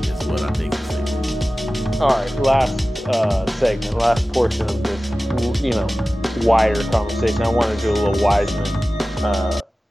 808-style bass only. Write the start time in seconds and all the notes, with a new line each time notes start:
Already playing: D#1
0.20 C#2
0.90 C#2
1.41 D#1
1.92 D#1
2.62 D#1
3.31 D#1
4.17 C#2
4.69 C#2
5.37 C#2
5.72 B1
6.41 B1
6.93 C#2
7.44 C#2
8.13 C#2
8.48 G#1
9.17 C#2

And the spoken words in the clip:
Is what I think he's thinking. All right, last uh, segment, last portion of this, you know, wider conversation. I want to do a little Wiseman uh,